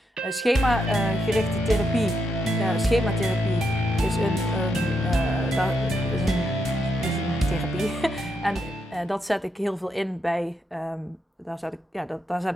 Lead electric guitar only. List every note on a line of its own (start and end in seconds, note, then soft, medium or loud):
0.18 0.55 C5 medium
0.56 0.85 C5 medium
0.87 0.94 D5 medium
0.95 1.32 E5 medium
1.32 1.70 D5 medium
1.70 2.43 E5 medium
2.47 3.19 E5 medium
3.23 3.62 E5 medium
3.61 3.99 G5 medium
4.00 4.78 A5 loud
4.77 5.11 C5 medium
5.15 5.49 C5 medium
5.52 5.91 E5 medium
5.91 6.28 D5 medium
6.28 7.03 E5 medium
7.03 7.79 F5 medium
7.79 8.18 D5 medium
8.18 8.55 G5 medium
8.56 9.37 A5 medium